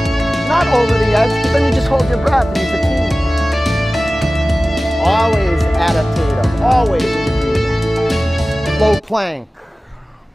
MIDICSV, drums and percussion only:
0, 0, Header, 1, 2, 480
1, 0, Start_track
1, 0, Key_signature, -1, "minor"
1, 0, Tempo, 555042
1, 1728, Time_signature, 4, 2, 24, 8
1, 7784, End_track
2, 0, Start_track
2, 0, Title_t, "Drums"
2, 47, Note_on_c, 9, 36, 85
2, 47, Note_on_c, 9, 42, 80
2, 134, Note_off_c, 9, 36, 0
2, 134, Note_off_c, 9, 42, 0
2, 173, Note_on_c, 9, 42, 57
2, 259, Note_off_c, 9, 42, 0
2, 290, Note_on_c, 9, 38, 97
2, 290, Note_on_c, 9, 42, 73
2, 377, Note_off_c, 9, 38, 0
2, 377, Note_off_c, 9, 42, 0
2, 406, Note_on_c, 9, 42, 34
2, 492, Note_off_c, 9, 42, 0
2, 527, Note_on_c, 9, 42, 60
2, 613, Note_off_c, 9, 42, 0
2, 651, Note_on_c, 9, 42, 50
2, 738, Note_off_c, 9, 42, 0
2, 769, Note_on_c, 9, 36, 85
2, 771, Note_on_c, 9, 42, 91
2, 856, Note_off_c, 9, 36, 0
2, 858, Note_off_c, 9, 42, 0
2, 891, Note_on_c, 9, 42, 32
2, 977, Note_off_c, 9, 42, 0
2, 1009, Note_on_c, 9, 42, 72
2, 1095, Note_off_c, 9, 42, 0
2, 1125, Note_on_c, 9, 42, 51
2, 1212, Note_off_c, 9, 42, 0
2, 1243, Note_on_c, 9, 42, 96
2, 1246, Note_on_c, 9, 38, 98
2, 1330, Note_off_c, 9, 42, 0
2, 1333, Note_off_c, 9, 38, 0
2, 1364, Note_on_c, 9, 42, 32
2, 1450, Note_off_c, 9, 42, 0
2, 1489, Note_on_c, 9, 36, 86
2, 1490, Note_on_c, 9, 46, 71
2, 1576, Note_off_c, 9, 36, 0
2, 1576, Note_off_c, 9, 46, 0
2, 1609, Note_on_c, 9, 42, 51
2, 1695, Note_off_c, 9, 42, 0
2, 1726, Note_on_c, 9, 42, 77
2, 1728, Note_on_c, 9, 36, 111
2, 1730, Note_on_c, 9, 54, 52
2, 1813, Note_off_c, 9, 42, 0
2, 1814, Note_off_c, 9, 36, 0
2, 1816, Note_off_c, 9, 54, 0
2, 1845, Note_on_c, 9, 42, 35
2, 1931, Note_off_c, 9, 42, 0
2, 1957, Note_on_c, 9, 54, 56
2, 1967, Note_on_c, 9, 36, 85
2, 1969, Note_on_c, 9, 42, 72
2, 2044, Note_off_c, 9, 54, 0
2, 2053, Note_off_c, 9, 36, 0
2, 2055, Note_off_c, 9, 42, 0
2, 2090, Note_on_c, 9, 42, 59
2, 2176, Note_off_c, 9, 42, 0
2, 2208, Note_on_c, 9, 38, 98
2, 2208, Note_on_c, 9, 42, 79
2, 2211, Note_on_c, 9, 54, 77
2, 2295, Note_off_c, 9, 38, 0
2, 2295, Note_off_c, 9, 42, 0
2, 2297, Note_off_c, 9, 54, 0
2, 2325, Note_on_c, 9, 42, 36
2, 2411, Note_off_c, 9, 42, 0
2, 2446, Note_on_c, 9, 54, 44
2, 2447, Note_on_c, 9, 36, 84
2, 2447, Note_on_c, 9, 42, 59
2, 2533, Note_off_c, 9, 36, 0
2, 2533, Note_off_c, 9, 42, 0
2, 2533, Note_off_c, 9, 54, 0
2, 2571, Note_on_c, 9, 42, 53
2, 2658, Note_off_c, 9, 42, 0
2, 2685, Note_on_c, 9, 42, 97
2, 2688, Note_on_c, 9, 36, 86
2, 2772, Note_off_c, 9, 42, 0
2, 2774, Note_off_c, 9, 36, 0
2, 2920, Note_on_c, 9, 42, 74
2, 2926, Note_on_c, 9, 54, 28
2, 3007, Note_off_c, 9, 42, 0
2, 3013, Note_off_c, 9, 54, 0
2, 3042, Note_on_c, 9, 42, 51
2, 3128, Note_off_c, 9, 42, 0
2, 3163, Note_on_c, 9, 42, 101
2, 3163, Note_on_c, 9, 54, 95
2, 3166, Note_on_c, 9, 38, 110
2, 3249, Note_off_c, 9, 42, 0
2, 3249, Note_off_c, 9, 54, 0
2, 3252, Note_off_c, 9, 38, 0
2, 3408, Note_on_c, 9, 46, 68
2, 3414, Note_on_c, 9, 54, 46
2, 3494, Note_off_c, 9, 46, 0
2, 3501, Note_off_c, 9, 54, 0
2, 3526, Note_on_c, 9, 42, 55
2, 3613, Note_off_c, 9, 42, 0
2, 3647, Note_on_c, 9, 42, 80
2, 3652, Note_on_c, 9, 54, 47
2, 3734, Note_off_c, 9, 42, 0
2, 3738, Note_off_c, 9, 54, 0
2, 3765, Note_on_c, 9, 42, 32
2, 3852, Note_off_c, 9, 42, 0
2, 3881, Note_on_c, 9, 54, 56
2, 3888, Note_on_c, 9, 36, 85
2, 3888, Note_on_c, 9, 42, 76
2, 3968, Note_off_c, 9, 54, 0
2, 3974, Note_off_c, 9, 36, 0
2, 3975, Note_off_c, 9, 42, 0
2, 4011, Note_on_c, 9, 42, 55
2, 4098, Note_off_c, 9, 42, 0
2, 4129, Note_on_c, 9, 38, 104
2, 4129, Note_on_c, 9, 42, 77
2, 4132, Note_on_c, 9, 54, 75
2, 4215, Note_off_c, 9, 38, 0
2, 4215, Note_off_c, 9, 42, 0
2, 4218, Note_off_c, 9, 54, 0
2, 4247, Note_on_c, 9, 42, 36
2, 4334, Note_off_c, 9, 42, 0
2, 4368, Note_on_c, 9, 42, 62
2, 4368, Note_on_c, 9, 54, 49
2, 4454, Note_off_c, 9, 42, 0
2, 4454, Note_off_c, 9, 54, 0
2, 4495, Note_on_c, 9, 42, 50
2, 4582, Note_off_c, 9, 42, 0
2, 4610, Note_on_c, 9, 36, 88
2, 4611, Note_on_c, 9, 42, 96
2, 4696, Note_off_c, 9, 36, 0
2, 4698, Note_off_c, 9, 42, 0
2, 4846, Note_on_c, 9, 54, 29
2, 4848, Note_on_c, 9, 42, 72
2, 4849, Note_on_c, 9, 36, 74
2, 4932, Note_off_c, 9, 54, 0
2, 4934, Note_off_c, 9, 42, 0
2, 4935, Note_off_c, 9, 36, 0
2, 4968, Note_on_c, 9, 42, 50
2, 5054, Note_off_c, 9, 42, 0
2, 5081, Note_on_c, 9, 54, 99
2, 5084, Note_on_c, 9, 42, 99
2, 5087, Note_on_c, 9, 38, 104
2, 5168, Note_off_c, 9, 54, 0
2, 5171, Note_off_c, 9, 42, 0
2, 5174, Note_off_c, 9, 38, 0
2, 5327, Note_on_c, 9, 46, 70
2, 5330, Note_on_c, 9, 36, 89
2, 5332, Note_on_c, 9, 54, 44
2, 5414, Note_off_c, 9, 46, 0
2, 5416, Note_off_c, 9, 36, 0
2, 5419, Note_off_c, 9, 54, 0
2, 5448, Note_on_c, 9, 42, 53
2, 5535, Note_off_c, 9, 42, 0
2, 5567, Note_on_c, 9, 42, 77
2, 5568, Note_on_c, 9, 36, 112
2, 5570, Note_on_c, 9, 54, 49
2, 5654, Note_off_c, 9, 36, 0
2, 5654, Note_off_c, 9, 42, 0
2, 5656, Note_off_c, 9, 54, 0
2, 5686, Note_on_c, 9, 42, 35
2, 5773, Note_off_c, 9, 42, 0
2, 5800, Note_on_c, 9, 54, 52
2, 5807, Note_on_c, 9, 36, 82
2, 5809, Note_on_c, 9, 42, 72
2, 5887, Note_off_c, 9, 54, 0
2, 5894, Note_off_c, 9, 36, 0
2, 5896, Note_off_c, 9, 42, 0
2, 5933, Note_on_c, 9, 42, 55
2, 6020, Note_off_c, 9, 42, 0
2, 6051, Note_on_c, 9, 38, 102
2, 6051, Note_on_c, 9, 42, 76
2, 6051, Note_on_c, 9, 54, 83
2, 6137, Note_off_c, 9, 38, 0
2, 6137, Note_off_c, 9, 42, 0
2, 6137, Note_off_c, 9, 54, 0
2, 6168, Note_on_c, 9, 42, 34
2, 6255, Note_off_c, 9, 42, 0
2, 6287, Note_on_c, 9, 42, 61
2, 6287, Note_on_c, 9, 54, 48
2, 6288, Note_on_c, 9, 36, 84
2, 6373, Note_off_c, 9, 42, 0
2, 6374, Note_off_c, 9, 36, 0
2, 6374, Note_off_c, 9, 54, 0
2, 6413, Note_on_c, 9, 42, 51
2, 6500, Note_off_c, 9, 42, 0
2, 6529, Note_on_c, 9, 36, 83
2, 6530, Note_on_c, 9, 42, 91
2, 6616, Note_off_c, 9, 36, 0
2, 6617, Note_off_c, 9, 42, 0
2, 6765, Note_on_c, 9, 54, 29
2, 6766, Note_on_c, 9, 42, 75
2, 6852, Note_off_c, 9, 42, 0
2, 6852, Note_off_c, 9, 54, 0
2, 6884, Note_on_c, 9, 42, 51
2, 6971, Note_off_c, 9, 42, 0
2, 7001, Note_on_c, 9, 54, 92
2, 7005, Note_on_c, 9, 42, 102
2, 7008, Note_on_c, 9, 38, 106
2, 7088, Note_off_c, 9, 54, 0
2, 7091, Note_off_c, 9, 42, 0
2, 7094, Note_off_c, 9, 38, 0
2, 7249, Note_on_c, 9, 54, 47
2, 7250, Note_on_c, 9, 46, 69
2, 7336, Note_off_c, 9, 54, 0
2, 7337, Note_off_c, 9, 46, 0
2, 7364, Note_on_c, 9, 42, 51
2, 7451, Note_off_c, 9, 42, 0
2, 7486, Note_on_c, 9, 42, 76
2, 7490, Note_on_c, 9, 54, 48
2, 7573, Note_off_c, 9, 42, 0
2, 7576, Note_off_c, 9, 54, 0
2, 7607, Note_on_c, 9, 42, 35
2, 7612, Note_on_c, 9, 38, 34
2, 7694, Note_off_c, 9, 42, 0
2, 7698, Note_off_c, 9, 38, 0
2, 7721, Note_on_c, 9, 54, 53
2, 7727, Note_on_c, 9, 36, 84
2, 7727, Note_on_c, 9, 42, 75
2, 7784, Note_off_c, 9, 36, 0
2, 7784, Note_off_c, 9, 42, 0
2, 7784, Note_off_c, 9, 54, 0
2, 7784, End_track
0, 0, End_of_file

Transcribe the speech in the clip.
Not over the edge, because then you just hold your breath and you fatigue. Always adaptative, always when you're breathing. Low plank.